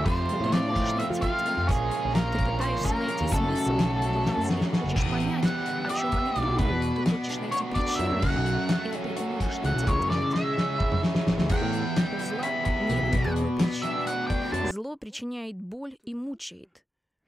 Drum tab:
CC |--------------|--------------|--------------|x-------------|
HH |x-x-x-x-x-x-x-|x-x-x-x-x-x-x-|x-x-x-x-------|--x-x-x-x-x-x-|
SD |----o---------|----o---------|----o---o-ooo-|----o---------|
T2 |--------------|--------------|--------------|--------------|
BD |o-----o---o---|o-----o---o---|o-------------|o---------o---|

CC |--------------|x-------------|--------------|x-------------|
HH |x-x-x-x-x-x-x-|--x-x-x-x-x-x-|x-------------|x-x-x-x-x-x-x-|
SD |----o---------|----o---------|--o-o-o---oooo|----o---------|
T2 |--------------|--------------|---------o----|--------------|
BD |o---------o---|o---------o---|o-------o-----|o---------o---|

CC |--------------|
HH |x-x-x-x-x-x-x-|
SD |----o-o-------|
T2 |--------------|
BD |o---------o---|